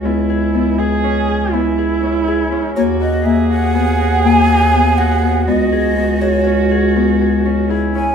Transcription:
X:1
M:11/8
L:1/8
Q:1/4=122
K:C#dor
V:1 name="Flute"
z8 z3 | c d e f3 g3 f2 | d3 c2 z4 z g |]
V:2 name="Cello"
E3 G3 E4- E | F2 G8- G | F8- F E2 |]
V:3 name="Harp"
B, G B, G C G B, G C G C | A, F A, F B, F A, F B, F B, | B, G B, G C G B, G C G C |]
V:4 name="Bass clarinet" clef=bass
C,,8- C,,3 | D,,8- D,,3 | C,,8- C,,3 |]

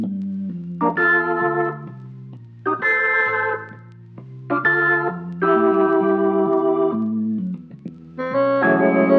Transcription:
X:1
M:4/4
L:1/8
Q:"Swing" 1/4=131
K:Aphr
V:1 name="Tonewheel organ"
z3 [B,D] [FA]3 z | z3 [_EG] [Ac]3 z | z3 [DF] [FA]2 z [EG]- | [EG]6 z2 |
[K:F#m] z4 z [F,A,CEG]3 |]
V:2 name="Tenor saxophone"
z8 | z8 | z8 | z8 |
[K:F#m] z3 ^B, C E, G, C |]
V:3 name="Tonewheel organ" clef=bass
G,,2 F,,2 E,,2 D,,2 | C,,2 B,,,2 F,,,2 A,,,2 | B,,,2 C,,2 D,,2 F,,2 | (3A,, G,, E,, G,,2 E,,2 A,,2 |
[K:F#m] (3F,, E,, C,, E,,2 B,,,2 C,,2 |]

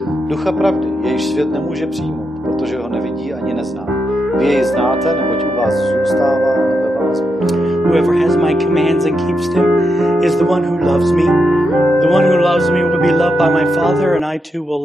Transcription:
X:1
M:4/4
L:1/16
Q:1/4=68
K:Cm
V:1 name="Clarinet"
E12 z4 | G A B c d4 c6 B2 | A3 F G4 F2 A G A3 z | F4 c4 =B6 A2 |]
V:2 name="Grand piano"
E,,2 [G,CE]2 [G,CE]2 [G,CE]2 E,,2 [G,CE]2 [G,CE]2 [G,CE]2 | C,,2 [G,CE]2 [G,CE]2 [G,CE]2 G,,2 [G,CE]2 [G,CE]2 [G,CE]2 | [F,,,F,,]2 [F,DF]2 [F,DF]2 [F,DF]2 F,,2 [F,DF]2 [F,DF]2 [F,DF]2 | [F,,,F,,]2 [D,DG]2 [D,DG]2 [D,DG]2 F,,2 [D,DG]2 [D,DG]2 [D,DG]2 |]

